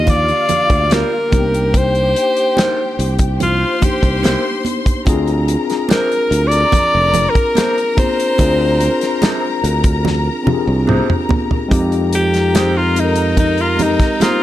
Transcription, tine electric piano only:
Already playing: D3 A#3 D4 F4 G4
1.31 A#3 D4 D#4 G4
3.80 A#3 D4 D#4 G4
5.05 C4 D4 F4
5.09 G#4
5.67 C4 D4 F4 G#4
7.95 C4 D4 F4 G#4
8.37 C4 D4 F4
8.41 G#4
10.43 C4 D4 F4
10.48 G4
10.53 G#4
11.68 G#3 C4 D#4 G4
12.94 G#3 C4 D#4 A4
13.04 A#4
13.76 G#3 C4 D#4 G4

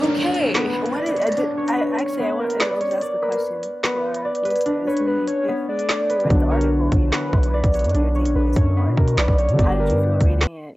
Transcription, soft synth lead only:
Already playing: A#4
0.55 B4
1.58 C#5
1.78 B4
1.99 C#5
2.40 A#4
2.60 B4
2.81 C#5
3.22 A#4
3.84 B4
4.86 C#5
5.07 B4
5.28 C#5
5.69 D5
6.51 A#4
7.12 B4
8.15 C#5
8.36 B4
8.56 C#5
8.97 A#4
9.18 B4
9.38 C#5
9.79 A#4
10.41 B4

